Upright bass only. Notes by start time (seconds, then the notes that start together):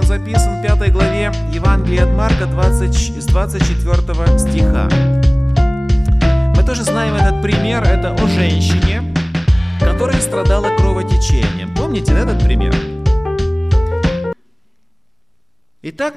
Already playing: G2
0.36 A2
1.00 A1
1.65 A#1
2.32 C2
2.96 D2
3.61 A#1
4.27 C#2
4.91 C2
5.57 C#2
6.22 C2
6.55 D2
7.52 A1
8.18 F2
8.82 E2
9.48 F2
10.13 A2
10.79 G2
11.44 F2
11.76 A1
12.08 A#1
12.74 D2
13.39 E2
14.04 F2